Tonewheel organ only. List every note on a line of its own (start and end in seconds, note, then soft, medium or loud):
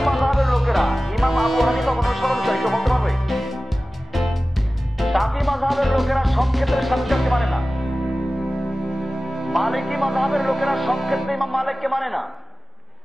0.55 0.65 C3 medium
0.75 0.86 E3 medium
0.75 0.86 G3 medium
0.75 0.86 C4 medium
0.97 1.08 C3 medium
1.39 1.50 C3 medium
1.59 1.71 E3 medium
1.59 1.71 G3 medium
1.59 1.71 C4 medium
1.81 1.92 C3 medium
2.23 2.34 C3 medium
2.44 2.55 E3 medium
2.44 2.55 G3 medium
2.44 2.55 C4 medium
2.65 2.76 C3 medium
3.08 3.18 C3 medium
3.28 3.40 E3 medium
3.28 3.40 G3 medium
3.28 3.40 C4 medium
3.93 4.03 F2 medium
3.93 4.04 C3 medium
4.14 4.25 F3 medium
4.14 4.25 A3 medium
4.14 4.25 C4 medium
4.35 4.46 F2 medium
4.35 4.46 C3 medium
4.78 4.88 F2 medium
4.78 4.88 C3 medium
4.98 5.09 F3 medium
4.98 5.09 A3 medium
4.98 5.09 C4 medium
5.19 5.30 F2 medium
5.19 5.30 C3 medium
5.62 5.73 F2 medium
5.62 5.73 C3 medium
5.83 5.94 F3 medium
5.83 5.94 A3 medium
5.83 5.94 C4 medium
6.05 6.15 F2 medium
6.05 6.15 C3 medium
6.47 6.57 F2 medium
6.47 6.57 C3 medium
6.69 6.79 F3 medium
6.69 6.79 A3 medium
6.69 6.79 C4 medium
7.09 11.23 E3 medium
7.09 11.24 G3 medium
7.09 11.24 C4 medium